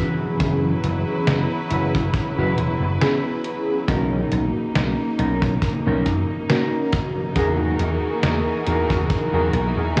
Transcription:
Already playing: E3 F#3 B3 C#4 E4 F#4 G#4 B4
0.39 F#1 B3 C#4 E4 G#4, kick, closed hi-hat
0.84 F#1, closed hi-hat
1.27 F#1, snare, closed hi-hat
1.51 muted clean electric guitar stroke
1.71 F#1 E4 F#4 B4, closed hi-hat
1.95 F#1, kick
2.14 muted slap bass stroke, kick, closed hi-hat
2.38 F#1 E4 F#4 B4
2.58 E1, closed hi-hat
2.82 F#1, muted clean electric guitar stroke
3.01 B3 C#4 E4 F#4 G#4 B4, snare, closed hi-hat
3.44 closed hi-hat
3.87 B1 A#3 C#4 D#4 F#4 A#4, kick, closed hi-hat
4.32 B1, closed hi-hat
4.56 muted slap bass stroke
4.75 B1, snare, closed hi-hat
4.99 muted clean electric guitar stroke
5.18 B1 C#4 D#4 A#4, closed hi-hat
5.42 B1, kick
5.62 kick, closed hi-hat
5.86 B1 C#4 D#4 A#4
6.06 F#2, kick, closed hi-hat
6.30 muted clean electric guitar stroke
6.49 A#3 C#4 D#4 F#4 A#4, snare, closed hi-hat
6.92 kick, closed hi-hat
7.35 E2 E3 A#3 D#4 F#4 G#4 A#4, kick, closed hi-hat
7.79 E2, closed hi-hat
8.23 E2, snare, closed hi-hat
8.46 muted clean electric guitar stroke
8.66 E2 D#4 F#4 G#4 A#4, closed hi-hat
8.90 E2, kick
9.10 muted slap bass stroke, kick, closed hi-hat
9.33 E2 D#4 F#4 G#4 A#4
9.53 B1, closed hi-hat
9.76 E2, muted clean electric guitar stroke
9.96 A#3 D#4 F#4, snare, closed hi-hat

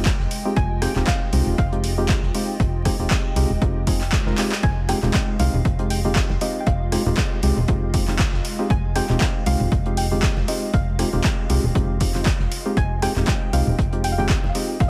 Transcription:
Already playing: F1 G#3 F4 D#5 G5
0.05 kick, snare, clap, closed hi-hat
0.20 F1, snare
0.31 closed hi-hat, open hi-hat
0.45 G#3 C4 D#4 F4 G4
0.56 F1 G#5, kick, closed hi-hat
0.82 G#3 C4 D#4 F4 G4 G5, cross-stick, snare, closed hi-hat, open hi-hat
0.96 D#1 G#3 C4 D#4 F4 G4, clap
1.07 F5, kick, snare, clap, closed hi-hat
1.33 C2 G#3 C4 D#4 F4 G4, closed hi-hat, open hi-hat
1.47 D#1
1.58 F1 F5, kick, closed hi-hat
1.72 G#3 C4 D#4 F4 G4, closed hi-hat
1.84 closed hi-hat, open hi-hat
1.98 G#3 C4 D#4 F4 G4
2.09 kick, snare, clap, closed hi-hat
2.23 F1, snare
2.34 G#3 C4 D#4 F4 G4, closed hi-hat, open hi-hat
2.60 F1, kick, closed hi-hat
2.85 G#3 C4 D#4 F4 G4, kick, cross-stick, closed hi-hat, open hi-hat
2.99 D#1 G#3 C4 D#4 F4 G4
3.10 kick, snare, clap, closed hi-hat
3.36 C2 G#3 C4 D#4 F4 G4, closed hi-hat, open hi-hat
3.50 D#1
3.62 F1 G#3 C4 D#4 F4 G4, kick, closed hi-hat
3.87 G#3 C4 D#4 F4 G#4, kick, closed hi-hat, open hi-hat
4.01 clap
4.12 kick, snare, clap, closed hi-hat
4.26 F1 G#3 C4 D#4 F4 A#4, snare
4.38 G#3 C4 D#4 F4 G4, clap, closed hi-hat, open hi-hat
4.52 clap
4.63 F1 F5 G#5, kick, closed hi-hat
4.88 G#3 C4 D#4 F4 G4 G5, cross-stick, snare, closed hi-hat, open hi-hat
5.02 D#1 G#3 C4 D#4 F4 G4, clap, low conga
5.14 kick, snare, clap, closed hi-hat
5.39 C2 G#3 C4 D#4 F4 G4 F5, closed hi-hat, open hi-hat, high bongo
5.54 D#1, high conga, low conga
5.65 F1, kick, closed hi-hat
5.79 G#3 C4 D#4 F4 G4, closed hi-hat
5.90 G5, closed hi-hat, open hi-hat
6.05 G#3 C4 D#4 F4 G4, high conga
6.15 kick, snare, clap, closed hi-hat
6.30 F1, snare, high bongo
6.41 G#3 C4 D#4 F4 G4 D#5, closed hi-hat, open hi-hat
6.60 G5
6.67 F1 F5, kick, closed hi-hat
6.92 G#3 C4 D#4 F4 G4, cross-stick, closed hi-hat, open hi-hat
7.06 D#1 G#3 C4 D#4 F4 G4, high bongo, low conga
7.17 kick, snare, clap, closed hi-hat
7.42 C2 G#3 C4 D#4 F4 G4, closed hi-hat, open hi-hat, high bongo
7.57 D#1, high conga, low conga
7.68 F1 G#3 C4 D#4 F4 G4, kick, closed hi-hat
7.94 G#3 C4 D#4 F4 G4, kick, closed hi-hat, open hi-hat
8.08 G#3 C4 D#4 F4 G4, clap, high bongo, high conga
8.19 kick, snare, clap, closed hi-hat
8.33 F1, snare
8.45 closed hi-hat, open hi-hat
8.59 G#3 C4 D#4 F4 G4
8.70 F1 G#5, kick, closed hi-hat
8.95 G#3 C4 D#4 F4 G4 G5, cross-stick, snare, closed hi-hat, open hi-hat
9.09 D#1 G#3 C4 D#4 F4 G4, clap, low conga
9.21 kick, snare, clap, closed hi-hat
9.46 C2 G#3 C4 D#4 F4 G4 F5, closed hi-hat, open hi-hat, high bongo
9.60 D#1, high conga, low conga
9.72 F1, kick, closed hi-hat
9.86 G#3 C4 D#4 F4 G4, closed hi-hat
9.97 G5, closed hi-hat, open hi-hat
10.11 G#3 C4 D#4 F4 G4, high conga
10.22 kick, snare, clap, closed hi-hat
10.37 F1, snare, high bongo
10.48 G#3 C4 D#4 F4 G4 D#5, closed hi-hat, open hi-hat
10.74 F1 F5, kick, closed hi-hat
10.99 G#3 C4 D#4 F4 G4, cross-stick, closed hi-hat, open hi-hat
11.13 D#1 G#3 C4 D#4 F4 G4, high bongo, low conga
11.24 kick, snare, clap, closed hi-hat
11.50 C2 G#3 C4 D#4 F4 G4, closed hi-hat, open hi-hat, high bongo
11.64 D#1, high conga, low conga
11.75 F1 G#3 C4 D#4 F4 G4, kick, closed hi-hat, high conga
12.00 G#3 C4 D#4 F4 G4, kick, closed hi-hat, open hi-hat
12.15 G#3 C4 D#4 F4 G4, clap, high bongo, high conga
12.26 kick, snare, clap, closed hi-hat
12.40 F1, snare
12.52 closed hi-hat, open hi-hat
12.65 G#3 C4 D#4 F4 G4
12.77 F1 G5 G#5, kick, closed hi-hat
13.02 G#3 C4 D#4 F4 G4 G5, cross-stick, snare, closed hi-hat, open hi-hat
13.16 D#1 G#3 C4 D#4 F4 G4, clap, low conga
13.27 kick, snare, clap, closed hi-hat
13.53 C2 G#3 C4 D#4 F4 G4 F5, closed hi-hat, open hi-hat, high bongo
13.67 D#1, high conga, low conga
13.79 F1, kick, closed hi-hat
13.93 G#3 C4 D#4 F4 G4, closed hi-hat
14.04 G5, closed hi-hat, open hi-hat
14.12 F5
14.18 G#3 C4 D#4 F4 G4 G5, high conga
14.29 kick, snare, clap, closed hi-hat
14.43 F1, snare, high bongo
14.49 F5
14.55 G#3 C4 D#4 F4 G4 D#5, closed hi-hat, open hi-hat
14.80 F1 F5, kick, closed hi-hat

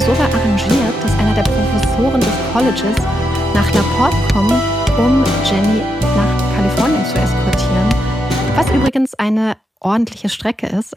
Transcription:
Already playing: E1 E3 G3 C4 E4 G4 C5 E5 G5 A5
0.14 snare
0.31 E3, ride
0.63 F#5
0.69 E3 B3 B4 G5, snare, ride
1.07 G1 E3, ride
1.45 E1 E3 G3 C4 E4 C5, kick, ride
1.83 E3, kick, ride
2.20 E3 G3 C4 E4 G5, snare, ride
2.59 C4 A5, ride
2.91 A#5
2.96 E1 E2 B2 E3 G3 G4 B4 B5, kick, ride
3.01 B3 E4
3.35 E3, ride
3.54 E1, ride
3.73 E3 B3 B4, snare, ride
4.11 G1 E3, ride
4.30 kick
4.48 E3 G3 B3 E4 E5, ride
4.87 G1 E3 D4 D5, kick, ride
5.25 E3 G3 B3 E4 G5, snare, ride
5.63 A1 E3, ride
6.00 B1 B2 F#3 B3 D4 D5 F#5 B5, ride
6.05 F#4
6.39 F#3, ride
6.77 B2 E4 E5, snare, ride
7.15 B1 D3, ride
7.53 B1 B2 F#3 B3 D4 F#4 D5, kick, ride
7.91 kick, ride
8.29 B2 B3 D4 G4 F#5, snare
8.48 high tom
8.67 F#3 B5, mid tom
8.72 F#4

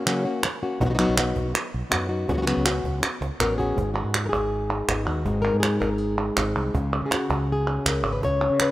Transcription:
0.06 C#3 F#3 A#3 C#4 F#4, clap
0.25 A#3 C#4 F#4
0.43 muted nylon-string guitar stroke, cajon slap, clap
0.62 A#3 C#4 F#4, cajon slap
0.80 B1 B2 F#3 B3 D#4 F#4, cajon bass
0.85 F#3 B3 D#4 F#4
0.90 F#3 B3 D#4 F#4
0.94 F#3 B3 D#4 F#4
0.99 B2 F#3 B3 D#4 F#4, clap
1.09 B1
1.17 B3 D#4 F#4, cajon slap, clap
1.36 B1, cajon bass
1.54 muted nylon-string guitar stroke, clap
1.74 B1
1.90 F#2 F#3 B3 D#4 F#4, cajon bass, cajon slap, clap
2.09 B3 D#4 F#4
2.28 C#2 C#3 F#3 B3 C#4 F#4, cajon bass
2.33 F#3 B3 C#4 F#4
2.37 F#3 B3 C#4 F#4
2.42 F#3 B3 C#4 F#4
2.46 C#3 F#3 B3 C#4 F#4, clap
2.57 C#2
2.66 B3 C#4 F#4, cajon slap, clap
2.84 C#2, cajon bass
3.03 muted nylon-string guitar stroke, cajon slap, clap
3.21 C#2, cajon slap
3.40 A1 F#3 B3 C#4 F#4 A#4, cajon bass, clap
3.58 B3 C#4 F#4 G#4, cajon bass
3.76 G#1 G#2, cajon bass
3.94 F#4, clap
4.04 G#2
4.14 cajon slap, clap
4.26 G#4 A#4
4.33 G#1, cajon bass
4.52 cajon slap
4.70 D#4
4.88 G#1 B3 D#4, cajon bass, cajon slap, clap
5.05 D#2 F#4, clap
5.25 G#1 G#2 G#3 C4 D#4, cajon bass
5.42 A#4
5.54 G#2
5.60 G#4, cajon slap, clap
5.80 G#1 A#4, cajon bass, cajon slap, clap
5.93 A#4
5.98 G#4, cajon slap
6.18 D#4, clap
6.37 G#1 C4 D#4, cajon bass, cajon slap, clap
6.55 C2, clap
6.74 C#2 C#3, cajon bass
7.02 C#3
7.06 G#4
7.11 F#4, cajon slap, clap
7.30 C#2, cajon bass, cajon slap, clap
7.48 cajon slap
7.52 G#4
7.67 C#4, clap
7.86 C#2 A#4, cajon bass, cajon slap, clap
8.03 G#1 C#4, clap
8.13 B4
8.21 C#2 C#3 C#5, cajon bass
8.41 cajon slap, clap
8.50 C#3
8.60 B4, cajon slap, clap

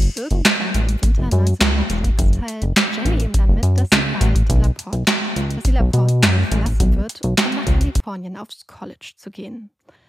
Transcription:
0.02 closed hi-hat
0.17 closed hi-hat
0.31 F#1, closed hi-hat
0.45 snare, clap, closed hi-hat
0.74 A1, closed hi-hat
0.89 closed hi-hat
1.03 kick, closed hi-hat
1.18 F#1
1.31 F#2, closed hi-hat
1.47 closed hi-hat
1.61 C#2, snare, clap, closed hi-hat
1.90 E1, closed hi-hat
2.04 kick, closed hi-hat
2.19 F#1, kick, closed hi-hat
2.33 closed hi-hat
2.48 closed hi-hat
2.62 F#1, closed hi-hat
2.76 snare, clap, closed hi-hat
3.05 A1, closed hi-hat
3.20 closed hi-hat
3.34 kick, closed hi-hat
3.48 F#1
3.63 F#2, closed hi-hat
3.78 closed hi-hat
3.92 C#2, snare, clap, closed hi-hat
4.21 A1, kick, closed hi-hat
4.35 kick, closed hi-hat
4.50 B1, kick, closed hi-hat
4.64 closed hi-hat
4.79 closed hi-hat
4.93 B1, closed hi-hat
5.07 snare, clap, closed hi-hat
5.36 C#2, closed hi-hat
5.50 closed hi-hat
5.65 kick, closed hi-hat
5.79 B1
5.93 B2, closed hi-hat
6.09 closed hi-hat
6.22 F#2, snare, clap, closed hi-hat
6.52 A1, closed hi-hat
6.66 kick, closed hi-hat
6.80 B1, kick, closed hi-hat
7.09 closed hi-hat
7.23 B1, closed hi-hat
7.38 snare, clap, closed hi-hat
7.52 closed hi-hat
7.67 C#2, kick, closed hi-hat
7.81 closed hi-hat
7.95 kick, closed hi-hat

